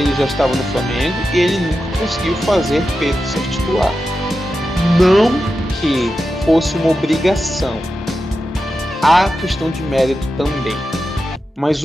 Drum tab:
CC |----------------|----------------|----------------|x---------------|
HH |x-x-x-x-x-x-x-x-|x-x-x-x-x-x-x-x-|x-x-x-x-x-x-----|--x-x-x-x-x-x-x-|
TB |----x-------x---|----x-------x---|----x-----------|----x-------x---|
SD |----o-------o---|----o-------o---|----o-----o-o---|----o-------o---|
T2 |----------------|----------------|--------------o-|----------------|
FT |----------------|----------------|---------------o|----------------|
BD |o-------o-o---o-|o-------o-o---o-|o-------o-o-----|o-----o-o-----o-|

CC |----------------|----------------|
HH |x-x-x-x-x-x-x-x-|x-x-x-x-x-x-x-x-|
TB |----x-------x---|----x-------x---|
SD |----o-------o---|----o-------o---|
T2 |----------------|----------------|
FT |----------------|----------------|
BD |o-----o-o-----o-|o-----o-o-----o-|